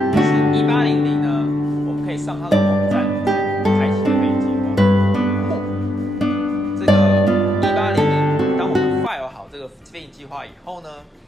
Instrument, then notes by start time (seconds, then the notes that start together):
nylon-string guitar
Already playing: C4 E4 G4
0.13 D3 A3 D4
0.17 F#4
2.51 G2 D5
2.91 B3 D4
3.27 G4
3.65 G2 A4
4.05 C4 D4
4.77 G2 B4
5.14 B3 D4
6.21 B3 D4
6.88 G2 D5
7.27 B3 F4
7.63 G4
7.97 D3 A4
8.39 C4 F#4
8.75 F#4